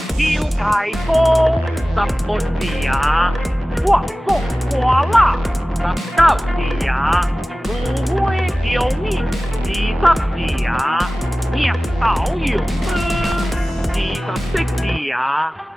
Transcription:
0.09 0.71 E1 loud
0.09 14.99 B2 medium
0.09 14.99 E3 medium
0.09 14.99 E4 medium
0.09 6.79 B4 medium
0.09 kick loud
0.09 closed hi-hat medium
0.09 crash loud
0.42 kick loud
0.42 closed hi-hat medium
0.51 closed hi-hat medium
0.72 closed hi-hat medium
0.93 1.13 E1 loud
0.93 cross-stick medium
0.93 snare loud
0.93 closed hi-hat medium
1.14 1.55 B1 loud
1.14 closed hi-hat medium
1.25 closed hi-hat medium
1.35 closed hi-hat medium
1.46 cross-stick medium
1.56 1.97 E2 loud
1.67 cross-stick medium
1.77 kick loud
1.77 closed hi-hat medium
1.98 2.18 E1 loud
2.09 kick loud
2.09 closed hi-hat medium
2.19 2.60 E1 medium
2.19 closed hi-hat medium
2.40 closed hi-hat medium
2.61 3.43 E1 medium
2.61 snare loud
2.61 closed hi-hat medium
2.72 cross-stick medium
2.82 closed hi-hat medium
2.93 kick medium
2.93 closed hi-hat medium
3.03 closed hi-hat medium
3.35 cross-stick medium
3.45 4.06 E1 loud
3.45 kick loud
3.45 closed hi-hat medium
3.77 kick loud
3.77 closed hi-hat medium
3.87 closed hi-hat medium
4.08 closed hi-hat medium
4.29 4.48 E1 loud
4.29 cross-stick medium
4.29 snare loud
4.29 closed hi-hat medium
4.50 4.90 B1 medium
4.50 closed hi-hat medium
4.61 closed hi-hat medium
4.71 closed hi-hat medium
4.82 cross-stick soft
4.92 5.32 E2 loud
5.03 cross-stick medium
5.13 kick loud
5.13 closed hi-hat medium
5.34 5.53 E1 medium
5.34 cross-stick medium
5.45 kick loud
5.45 closed hi-hat medium
5.55 5.95 E1 medium
5.55 closed hi-hat medium
5.76 closed hi-hat medium
5.97 snare loud
5.97 closed hi-hat medium
6.08 cross-stick medium
6.18 6.79 E1 loud
6.18 closed hi-hat medium
6.29 kick medium
6.29 closed hi-hat medium
6.39 closed hi-hat medium
6.71 cross-stick medium
6.81 7.42 E1 loud
6.81 13.50 G4 medium
6.81 kick loud
6.81 closed hi-hat medium
7.13 kick loud
7.13 closed hi-hat medium
7.23 closed hi-hat medium
7.44 closed hi-hat medium
7.65 7.84 E1 loud
7.65 cross-stick medium
7.65 snare loud
7.65 closed hi-hat medium
7.86 8.26 B1 loud
7.86 closed hi-hat medium
7.97 closed hi-hat medium
8.07 closed hi-hat medium
8.18 cross-stick medium
8.28 8.68 E2 loud
8.39 cross-stick medium
8.48 kick loud
8.48 closed hi-hat medium
8.70 8.89 E1 loud
8.81 kick loud
8.81 closed hi-hat medium
8.90 9.31 E1 medium
8.90 closed hi-hat medium
9.11 closed hi-hat medium
9.32 10.15 E1 loud
9.32 snare loud
9.32 closed hi-hat medium
9.44 cross-stick medium
9.53 closed hi-hat medium
9.65 kick medium
9.65 closed hi-hat medium
9.74 closed hi-hat medium
10.07 cross-stick medium
10.16 10.78 E1 loud
10.16 kick loud
10.16 closed hi-hat medium
10.48 kick loud
10.48 closed hi-hat medium
10.58 closed hi-hat medium
10.79 closed hi-hat medium
11.00 11.20 E1 loud
11.00 cross-stick medium
11.00 snare loud
11.00 closed hi-hat medium
11.21 11.62 B1 loud
11.21 closed hi-hat medium
11.32 closed hi-hat medium
11.42 closed hi-hat medium
11.53 cross-stick medium
11.63 12.04 E2 medium
11.74 cross-stick medium
11.84 kick loud
11.84 closed hi-hat medium
12.05 12.25 E1 loud
12.05 cross-stick medium
12.16 kick loud
12.16 closed hi-hat medium
12.26 12.67 E1 loud
12.26 closed hi-hat medium
12.47 closed hi-hat medium
12.58 cross-stick medium
12.68 13.30 E1 loud
12.68 snare medium
12.68 closed hi-hat medium
12.68 swell medium
12.82 snare medium
12.89 closed hi-hat medium
12.96 snare medium
13.00 kick medium
13.00 closed hi-hat medium
13.10 snare medium
13.10 closed hi-hat medium
13.24 snare loud
13.31 13.50 F#1 loud
13.38 snare loud
13.52 14.13 E1 loud
13.52 14.07 E3 medium
13.52 14.07 E4 medium
13.52 14.99 B4 medium
13.52 kick loud
13.52 closed hi-hat medium
13.52 crash medium
13.84 kick loud
13.84 closed hi-hat medium
13.94 closed hi-hat medium
14.15 14.70 B2 medium
14.15 14.70 B3 medium
14.15 closed hi-hat medium
14.36 14.55 E1 medium
14.36 cross-stick medium
14.36 snare loud
14.36 closed hi-hat medium
14.57 14.97 B1 medium
14.57 closed hi-hat medium
14.68 closed hi-hat medium
14.78 14.99 E3 medium
14.78 14.99 E4 medium
14.78 closed hi-hat medium
14.89 cross-stick medium

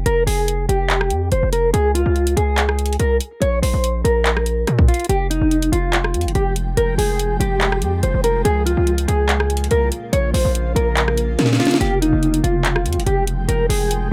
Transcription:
0.06 0.26 F1 loud
0.06 0.23 A#4 loud
0.06 closed hi-hat medium
0.27 0.67 F1 loud
0.27 0.66 G#4 medium
0.27 open hi-hat medium
0.48 closed hi-hat medium
0.69 1.12 F1 loud
0.69 1.28 G4 medium
0.69 closed hi-hat medium
0.90 clap loud
0.90 closed hi-hat medium
1.01 cross-stick loud
1.10 1.31 F2 loud
1.10 closed hi-hat medium
1.32 1.42 F1 loud
1.32 1.49 C5 medium
1.32 closed hi-hat medium
1.43 1.72 F1 loud
1.53 1.70 A#4 medium
1.53 closed hi-hat medium
1.74 2.05 C#2 loud
1.74 1.91 G#4 loud
1.74 closed hi-hat medium
1.95 2.34 F4 medium
1.95 closed hi-hat medium
2.06 2.35 C#2 loud
2.16 closed hi-hat medium
2.27 closed hi-hat medium
2.37 2.97 C#2 loud
2.37 2.96 G#4 medium
2.37 closed hi-hat medium
2.58 clap loud
2.58 closed hi-hat medium
2.69 cross-stick loud
2.79 closed hi-hat medium
2.86 closed hi-hat medium
2.93 closed hi-hat medium
3.00 3.20 C2 loud
3.00 3.17 A#4 medium
3.00 closed hi-hat medium
3.21 closed hi-hat medium
3.42 3.62 A#1 loud
3.42 3.58 C#5 loud
3.42 closed hi-hat medium
3.62 3.73 A#1 loud
3.62 4.02 C5 medium
3.62 open hi-hat medium
3.74 4.03 A#1 loud
3.84 closed hi-hat medium
4.04 4.65 A#1 loud
4.04 4.84 A#4 medium
4.04 closed hi-hat medium
4.25 clap loud
4.25 closed hi-hat medium
4.37 cross-stick loud
4.46 closed hi-hat medium
4.67 4.88 A#2 loud
4.67 cross-stick medium
4.67 closed hi-hat medium
4.79 kick loud
4.88 5.05 F4 medium
4.88 closed hi-hat medium
4.94 closed hi-hat medium
5.00 closed hi-hat medium
5.04 closed hi-hat medium
5.09 5.40 F1 loud
5.09 8.42 F3 medium
5.09 8.42 G#3 medium
5.09 5.26 G4 loud
5.09 8.42 G5 medium
5.09 closed hi-hat medium
5.30 5.70 D#4 medium
5.30 closed hi-hat medium
5.41 5.71 F1 loud
5.51 closed hi-hat medium
5.62 closed hi-hat medium
5.72 6.16 F1 loud
5.72 6.31 F4 medium
5.72 closed hi-hat medium
5.93 clap loud
5.93 closed hi-hat medium
6.04 cross-stick loud
6.14 6.27 F2 loud
6.14 closed hi-hat medium
6.21 closed hi-hat medium
6.25 6.35 F1 loud
6.25 closed hi-hat medium
6.35 6.76 F1 loud
6.35 6.52 G4 medium
6.35 closed hi-hat medium
6.56 closed hi-hat medium
6.77 6.97 F1 loud
6.77 6.94 A#4 loud
6.77 closed hi-hat medium
6.98 7.38 F1 loud
6.98 7.38 G#4 medium
6.98 open hi-hat medium
7.19 closed hi-hat medium
7.40 7.84 F1 loud
7.40 7.99 G4 medium
7.40 closed hi-hat medium
7.61 clap loud
7.61 closed hi-hat medium
7.72 cross-stick loud
7.82 8.02 F2 loud
7.82 closed hi-hat medium
8.03 8.14 F1 loud
8.03 8.20 C5 medium
8.03 closed hi-hat medium
8.14 8.44 F1 loud
8.24 8.41 A#4 medium
8.24 closed hi-hat medium
8.45 8.76 C#2 loud
8.45 11.77 C#3 medium
8.45 8.62 G#4 loud
8.45 closed hi-hat medium
8.66 9.05 F4 medium
8.66 closed hi-hat medium
8.77 9.07 C#2 loud
8.87 closed hi-hat soft
8.98 closed hi-hat medium
9.08 9.68 C#2 loud
9.08 9.67 G#4 medium
9.08 closed hi-hat medium
9.29 clap loud
9.29 closed hi-hat medium
9.40 cross-stick loud
9.50 closed hi-hat medium
9.57 closed hi-hat medium
9.64 closed hi-hat medium
9.71 9.91 C2 loud
9.71 9.88 A#4 medium
9.71 closed hi-hat medium
9.92 closed hi-hat medium
10.13 10.33 A#1 loud
10.13 10.30 C#5 loud
10.13 closed hi-hat medium
10.34 10.45 A#1 loud
10.34 10.73 C5 medium
10.34 open hi-hat medium
10.45 10.75 A#1 loud
10.55 closed hi-hat medium
10.76 11.36 A#1 loud
10.76 11.56 A#4 medium
10.76 closed hi-hat medium
10.97 clap loud
10.97 closed hi-hat medium
11.08 cross-stick loud
11.17 closed hi-hat medium
11.39 11.59 A#2 loud
11.39 snare medium
11.39 closed hi-hat medium
11.46 snare medium
11.53 snare medium
11.60 11.77 F4 medium
11.60 snare medium
11.60 closed hi-hat medium
11.65 snare loud
11.65 closed hi-hat medium
11.71 snare loud
11.71 closed hi-hat medium
11.76 closed hi-hat medium
11.81 12.12 F1 loud
11.81 14.13 F3 medium
11.81 14.13 G#3 medium
11.81 11.98 G4 loud
11.81 14.13 G5 medium
11.81 closed hi-hat medium
12.02 12.41 D#4 medium
12.02 closed hi-hat medium
12.13 12.42 F1 loud
12.23 closed hi-hat soft
12.34 closed hi-hat medium
12.44 12.87 F1 loud
12.44 13.03 F4 medium
12.44 closed hi-hat medium
12.65 clap loud
12.65 closed hi-hat medium
12.76 cross-stick loud
12.86 12.98 F2 loud
12.86 closed hi-hat medium
12.93 closed hi-hat medium
12.97 13.06 F1 loud
12.97 closed hi-hat medium
13.06 13.47 F1 loud
13.06 13.23 G4 medium
13.06 closed hi-hat medium
13.27 closed hi-hat medium
13.48 13.69 F1 loud
13.48 13.65 A#4 loud
13.48 closed hi-hat medium
13.69 14.10 F1 loud
13.69 14.09 G#4 medium
13.69 open hi-hat medium
13.91 closed hi-hat medium

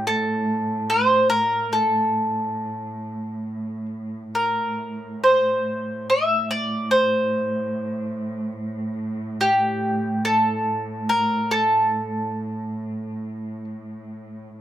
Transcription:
0.00 4.33 A2 soft
0.07 0.92 A4 medium
0.90 1.29 C5 medium
1.30 1.74 A#4 medium
1.73 3.86 A4 medium
4.34 14.56 A2 soft
4.34 5.23 A#4 medium
5.24 6.09 C5 medium
6.10 6.48 E5 medium
6.51 6.89 D5 medium
6.91 8.92 C5 medium
9.41 10.25 G4 medium
10.25 11.11 A4 medium
11.09 11.52 A#4 medium
11.51 13.64 A4 medium
14.57 14.60 A2 soft

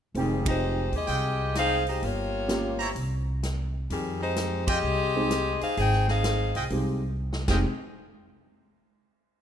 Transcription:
0.15 0.88 F1 medium
0.15 0.45 G3 medium
0.15 1.46 G#3 medium
0.15 1.46 C4 soft
0.15 1.46 D#4 medium
0.15 0.46 G#4 medium
0.15 1.47 G5 medium
0.15 open hi-hat soft
0.19 0.46 D#3 medium
0.19 0.46 C4 medium
0.46 0.90 G#3 medium
0.46 0.90 D#4 medium
0.46 0.90 G4 medium
0.46 0.91 C5 medium
0.46 kick medium
0.46 ride medium
0.92 1.07 D#2 medium
0.92 1.56 C4 medium
0.92 1.57 G4 medium
0.92 1.56 G#4 medium
0.92 1.57 D#5 medium
0.92 kick soft
0.92 open hi-hat soft
1.08 1.98 C2 medium
1.08 1.80 F4 medium
1.08 1.80 D#5 medium
1.08 1.80 G5 medium
1.08 open hi-hat soft
1.55 1.85 D#4 loud
1.55 1.85 G#4 medium
1.55 1.85 C5 medium
1.55 1.85 F5 loud
1.55 snare medium
1.55 closed hi-hat soft
1.87 2.03 G#3 medium
1.87 2.03 D#4 medium
1.87 2.03 G4 medium
1.87 2.03 C5 medium
1.87 open hi-hat soft
2.02 2.92 G1 medium
2.02 2.97 A#3 medium
2.02 2.97 F4 medium
2.02 2.97 G4 medium
2.02 2.97 C#5 loud
2.02 open hi-hat soft
2.48 2.77 A#3 medium
2.48 2.77 C#4 soft
2.48 2.77 F4 soft
2.48 2.78 G4 medium
2.48 snare medium
2.48 closed hi-hat soft
2.79 2.90 E4 medium
2.79 2.90 C5 medium
2.79 2.90 C#5 medium
2.79 2.90 A#5 loud
2.79 open hi-hat soft
2.95 3.85 C2 medium
2.95 open hi-hat soft
3.43 snare medium
3.43 closed hi-hat soft
3.90 4.80 F2 medium
3.90 4.19 D#3 medium
3.90 4.19 G3 medium
3.90 4.19 C4 medium
3.90 4.19 G#4 medium
3.90 open hi-hat soft
4.21 4.65 G#3 medium
4.21 4.65 D#4 medium
4.21 4.64 G4 medium
4.21 4.65 C5 medium
4.36 snare medium
4.36 closed hi-hat soft
4.67 5.57 C4 medium
4.67 4.78 F4 medium
4.67 5.57 G4 medium
4.67 4.78 G#4 medium
4.67 5.57 G#4 medium
4.67 4.78 D#5 medium
4.67 5.57 D#5 loud
4.67 4.78 G5 loud
4.67 kick medium
4.67 ride medium
4.83 5.57 C2 medium
5.16 5.29 G#3 medium
5.16 5.30 C4 medium
5.16 5.30 D#4 medium
5.16 5.30 G4 medium
5.30 snare medium
5.30 closed hi-hat medium
5.61 5.77 D#4 medium
5.61 5.76 G#4 medium
5.61 5.77 C5 medium
5.61 5.77 F5 medium
5.61 muted upright bass stroke soft
5.61 open hi-hat soft
5.77 6.51 G#1 medium
5.77 6.06 D#4 medium
5.77 6.06 G#4 medium
5.77 6.06 C5 medium
5.77 6.06 G5 loud
5.77 open hi-hat soft
5.93 snare soft
6.08 6.67 D#4 medium
6.08 6.67 G#4 medium
6.08 6.67 C5 medium
6.08 6.67 F5 medium
6.08 snare soft
6.24 snare medium
6.24 closed hi-hat medium
6.55 6.70 C2 medium
6.55 6.66 F4 medium
6.55 6.66 G#4 medium
6.55 6.65 D#5 medium
6.55 6.66 G5 medium
6.55 open hi-hat soft
6.70 7.44 C2 medium
6.70 6.98 G#3 medium
6.70 6.99 C4 soft
6.70 6.99 D#4 soft
6.70 6.99 G4 medium
6.70 open hi-hat soft
7.33 snare medium
7.48 7.63 F1 medium
7.48 7.63 G#3 medium
7.48 7.63 C4 soft
7.48 7.63 D#4 medium
7.48 7.59 F4 medium
7.48 7.63 G4 medium
7.48 7.59 G#4 medium
7.48 7.59 D#5 medium
7.48 7.59 G5 medium
7.48 kick medium
7.48 snare medium
7.48 crash medium

